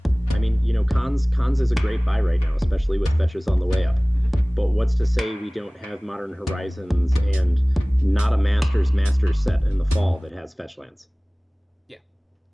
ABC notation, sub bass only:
X:1
M:4/4
L:1/16
Q:"Swing 16ths" 1/4=70
K:Cphr
V:1 name="Sub bass" clef=bass
B,,,4 B,,,6- B,,, F,,,3 E,, z | B,,,4 B,,,4 z8 | C,,4 C,,6- C,, G,,,3 F,, z |]